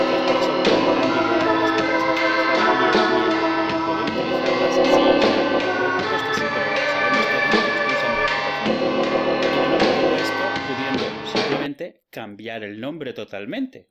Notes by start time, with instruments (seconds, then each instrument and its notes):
Already playing: upright bass D2, tonewheel organ F#3 C4 E4
0.27 ride
0.65 upright bass A1, tonewheel organ E3 F#3 C4, snare, ride
0.70 tonewheel organ D4
1.03 ride
1.08 tonewheel organ F4
1.41 kick, ride
1.45 tonewheel organ A4
1.78 upright bass D2, kick, ride
1.83 tonewheel organ C5
2.16 ride
2.55 upright bass D2, tonewheel organ F#4 A4, snare, ride
2.93 upright bass D2, snare, ride
3.31 ride
3.69 kick, ride
4.07 upright bass D2, tonewheel organ E3, kick, ride
4.12 tonewheel organ F#3 C4
4.46 ride
4.84 tonewheel organ C#4 D4, ride
5.22 upright bass A1, tonewheel organ E3, snare, ride
5.26 tonewheel organ F#3 C4
5.60 tonewheel organ F#4, ride
5.99 kick, snare, ride
6.05 tonewheel organ A4
6.37 upright bass D2, tonewheel organ D5, kick, ride
6.76 tonewheel organ C#5, ride
6.81 tonewheel organ D5
7.12 upright bass D2, snare, ride
7.50 upright bass D2, snare, ride
7.89 ride
8.27 ride
8.65 upright bass D2, tonewheel organ E3 F#3 C4, kick, ride
9.03 ride
9.42 ride
9.79 upright bass A1, tonewheel organ E3 C4, snare, ride
9.83 tonewheel organ F#3
10.18 ride
10.56 kick, ride
10.94 upright bass D2, kick, snare
11.35 snare
11.52 high tom